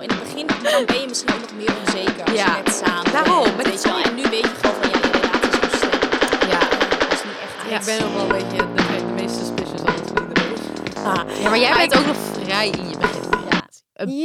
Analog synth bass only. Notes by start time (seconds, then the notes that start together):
1.68 A#1
4.64 G#1
6.42 F1
8.00 A#1
9.58 D#1
10.96 G#1
12.74 F1